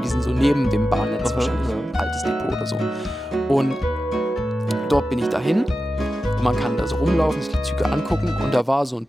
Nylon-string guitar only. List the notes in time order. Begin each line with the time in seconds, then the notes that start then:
0.36 E3 G#3 C#4 E4
0.93 E3 G#3 C#4 E4
1.45 E3 G#3 C#4 E4
1.69 E3 G#3 C#4 E4
2.23 F#3 A3 D#4 F#4
2.79 F#3 A3 D#4 F#4
3.31 F#3 A3 D#4 F#4
3.56 F#3 A3 D#4 F#4
4.11 F#3 A3 D#4 F#4
4.67 F#3 A3 D#4 F#4
5.20 F#3 A3 D#4 F#4
5.43 F#3 A3 D#4 F#4
5.98 G#3 C#4 E4 G#4
6.54 G#3 C#4 E4 G#4
7.06 G#3 C#4 E4 G#4
7.29 G#3 C#4 E4 G#4
7.84 G#3 C#4 E4 G#4
8.38 G#3 C#4 E4 G#4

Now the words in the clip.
die sind so neben dem Bahnnetz wahrscheinlich, ja. ein altes Depot oder so. Und dort bin ich dahin und man kann da so rumlaufen, sich die Züge angucken und da war so ein